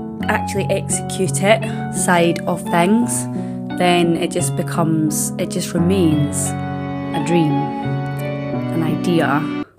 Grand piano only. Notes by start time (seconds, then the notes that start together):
Already playing: F#2 C#3 E3 A3 E4
0.20 F#2
0.55 C#3
0.90 F#3
1.26 C#3
1.61 A3
1.96 F#3
2.65 A3
3.02 B2
3.35 F#3
3.70 D4
4.03 F#3
4.40 C#3
4.74 G#3
5.08 B3
5.43 G#3
5.78 F#2
6.12 C#3
7.16 A3
7.50 F#4
7.85 C#3
8.53 B2
8.89 F#3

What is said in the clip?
actually execute it side of things, then it just becomes, it just remains a dream, an idea,